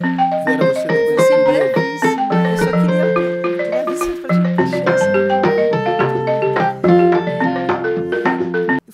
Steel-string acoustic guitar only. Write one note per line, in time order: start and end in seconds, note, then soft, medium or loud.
0.61 0.69 C5 medium
0.89 1.18 A#4 medium
1.18 1.71 C5 medium
1.76 2.04 A#4 medium
2.04 2.12 A4 medium
2.32 2.61 A4 medium
2.61 2.88 A#4 medium
2.88 3.69 C5 medium
4.86 5.44 C5 medium
5.45 5.70 A#4 medium
5.73 6.60 A4 medium
6.60 6.67 G4 medium
6.88 7.16 F4 medium
7.15 7.43 A4 medium
7.44 8.79 F4 medium